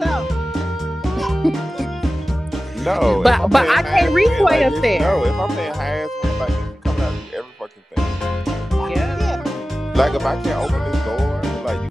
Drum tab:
CC |x---------------|----------------|----------------|--x-----x-------|
HH |--x-x-x-x-x-x-x-|x-x-x-x-x-x-x-x-|x-x-x-x-x-x-x-x-|----------------|
SD |oo--o---o---o---|oo--o---o---o---|oo--o---o---o---|--o-o--oo-------|
BD |o-o-----o-o-----|o-o-----o-o-----|o-o-----o-o-----|--o-o--oo-------|

CC |x---------------|----------------|
HH |--x-x-x-x-x-x-x-|x-x-x-x-x-x-x-x-|
SD |oo--o---o---o---|oo--o---o---o---|
BD |o-----o-o-o-----|o-----o-o-o-----|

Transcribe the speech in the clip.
myself. No, But- I'm but I can't high ass reach way like, up bitch, there. No, if I'm paying high ass rent, like this, you coming out and do every fucking thing. Yeah. Yeah. Like if I can't open this door, like you